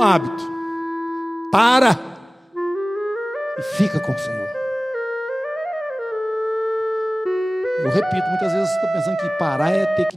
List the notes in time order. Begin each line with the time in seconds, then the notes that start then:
Already playing: F4
0.12 E4
2.55 F4
2.75 G4
2.96 G#4
3.15 A#4
3.35 D5
3.56 C5
3.73 D5
4.54 C5
4.94 A#4
5.29 C5
5.44 D5
5.56 D#5
5.65 F5
5.73 D#5
5.81 D5
5.90 C5
5.99 A#4
6.12 A4
7.25 F#4
7.64 B4
7.85 D5
8.03 F#5
8.43 E5
9.19 D5
9.60 D#5